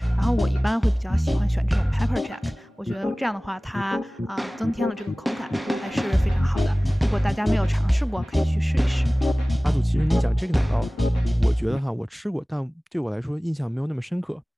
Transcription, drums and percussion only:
0.22 closed hi-hat soft
0.39 closed hi-hat medium
0.67 closed hi-hat medium
0.83 kick loud
0.83 closed hi-hat medium
1.27 closed hi-hat medium
1.71 kick loud
1.71 cross-stick loud
1.71 closed hi-hat medium
1.99 closed hi-hat medium
2.16 closed hi-hat medium
2.44 closed hi-hat medium
4.38 snare medium
5.26 snare medium
5.53 snare medium
5.70 snare loud
5.97 snare loud
6.13 kick loud
6.13 closed hi-hat medium
6.58 closed hi-hat medium
6.85 closed hi-hat medium
7.01 kick loud
7.01 snare loud
7.01 closed hi-hat loud
7.29 closed hi-hat medium
7.46 closed hi-hat medium
7.73 closed hi-hat medium
7.89 kick loud
7.89 closed hi-hat medium
8.34 closed hi-hat medium
8.77 kick medium
8.77 snare loud
8.77 closed hi-hat medium
9.05 closed hi-hat medium
9.22 closed hi-hat medium
9.50 closed hi-hat medium
9.66 kick loud
9.66 closed hi-hat medium
10.10 closed hi-hat medium
10.38 closed hi-hat medium
10.54 kick loud
10.54 snare loud
10.54 closed hi-hat loud
10.82 closed hi-hat medium
10.99 closed hi-hat medium
11.26 closed hi-hat medium
11.43 kick loud
11.43 closed hi-hat medium

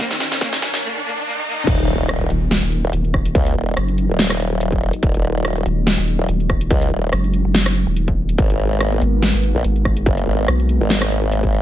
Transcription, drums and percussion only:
0.11 snare medium
0.11 closed hi-hat medium
0.20 snare medium
0.32 snare medium
0.41 kick medium
0.41 snare medium
0.41 closed hi-hat medium
0.53 snare medium
0.53 closed hi-hat soft
0.62 snare medium
0.62 closed hi-hat soft
0.74 snare medium
1.67 kick loud
1.67 closed hi-hat medium
1.67 crash loud
1.79 closed hi-hat medium
2.09 cross-stick medium
2.09 closed hi-hat medium
2.21 closed hi-hat soft
2.30 closed hi-hat medium
2.51 snare loud
2.51 closed hi-hat medium
2.72 closed hi-hat medium
2.93 closed hi-hat medium
3.04 closed hi-hat soft
3.14 kick medium
3.14 cross-stick medium
3.25 closed hi-hat medium
3.35 kick loud
3.35 closed hi-hat medium
3.46 closed hi-hat medium
3.77 cross-stick medium
3.77 closed hi-hat medium
3.88 closed hi-hat soft
3.98 closed hi-hat medium
4.19 snare loud
4.19 closed hi-hat medium
4.30 cross-stick medium
4.40 closed hi-hat medium
4.61 closed hi-hat medium
4.72 kick medium
4.72 closed hi-hat soft
4.93 closed hi-hat medium
5.03 kick loud
5.03 closed hi-hat medium
5.14 closed hi-hat medium
5.45 cross-stick medium
5.45 closed hi-hat medium
5.56 closed hi-hat soft
5.66 closed hi-hat soft
5.87 snare loud
5.87 closed hi-hat medium
6.08 closed hi-hat medium
6.29 closed hi-hat medium
6.40 closed hi-hat soft
6.50 kick medium
6.50 cross-stick soft
6.61 closed hi-hat medium
6.71 kick loud
6.71 closed hi-hat medium
6.82 closed hi-hat medium
7.13 cross-stick medium
7.13 closed hi-hat medium
7.24 closed hi-hat soft
7.34 closed hi-hat soft
7.55 snare loud
7.55 closed hi-hat medium
7.66 cross-stick medium
7.76 closed hi-hat soft
7.97 closed hi-hat medium
8.08 kick medium
8.08 closed hi-hat soft
8.29 closed hi-hat medium
8.38 kick loud
8.38 closed hi-hat medium
8.50 closed hi-hat medium
8.80 cross-stick medium
8.80 closed hi-hat medium
8.92 closed hi-hat soft
9.01 closed hi-hat soft
9.22 snare loud
9.22 closed hi-hat medium
9.43 closed hi-hat soft
9.64 closed hi-hat medium
9.76 closed hi-hat soft
9.85 kick medium
9.85 cross-stick soft
9.97 closed hi-hat medium
10.06 kick loud
10.06 closed hi-hat medium
10.18 closed hi-hat soft
10.48 cross-stick medium
10.48 closed hi-hat medium
10.60 closed hi-hat soft
10.69 closed hi-hat soft
10.90 snare loud
10.90 closed hi-hat medium
11.02 cross-stick medium
11.11 closed hi-hat soft
11.32 closed hi-hat medium
11.44 kick medium
11.44 closed hi-hat soft

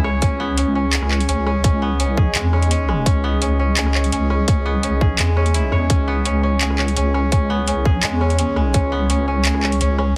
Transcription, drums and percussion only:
0.04 cross-stick medium
0.22 kick loud
0.22 closed hi-hat medium
0.58 closed hi-hat medium
0.93 clap loud
0.93 closed hi-hat medium
1.02 cross-stick medium
1.11 clap medium
1.20 closed hi-hat soft
1.29 closed hi-hat medium
1.46 cross-stick medium
1.64 kick loud
1.64 closed hi-hat medium
2.00 closed hi-hat medium
2.17 kick loud
2.35 clap loud
2.35 closed hi-hat medium
2.53 cross-stick medium
2.62 closed hi-hat soft
2.71 closed hi-hat medium
2.89 cross-stick medium
3.06 kick loud
3.06 closed hi-hat medium
3.42 closed hi-hat medium
3.77 clap loud
3.77 closed hi-hat medium
3.86 cross-stick soft
3.95 clap medium
4.04 closed hi-hat soft
4.12 closed hi-hat medium
4.30 cross-stick medium
4.48 kick loud
4.48 closed hi-hat medium
4.83 closed hi-hat medium
5.01 kick loud
5.19 clap loud
5.19 closed hi-hat medium
5.37 cross-stick soft
5.46 closed hi-hat soft
5.54 closed hi-hat medium
5.72 cross-stick medium
5.90 kick loud
5.90 closed hi-hat medium
6.25 closed hi-hat medium
6.61 clap loud
6.61 closed hi-hat medium
6.70 cross-stick medium
6.79 clap medium
6.88 closed hi-hat soft
6.97 closed hi-hat medium
7.14 cross-stick medium
7.32 kick loud
7.32 closed hi-hat medium
7.68 closed hi-hat medium
7.85 kick loud
8.03 clap loud
8.03 closed hi-hat medium
8.21 cross-stick medium
8.30 closed hi-hat soft
8.39 closed hi-hat medium
8.56 cross-stick medium
8.74 kick loud
8.74 closed hi-hat medium
9.10 closed hi-hat medium
9.45 clap loud
9.45 closed hi-hat medium
9.54 cross-stick medium
9.63 clap medium
9.72 closed hi-hat soft
9.81 closed hi-hat medium
9.98 cross-stick medium

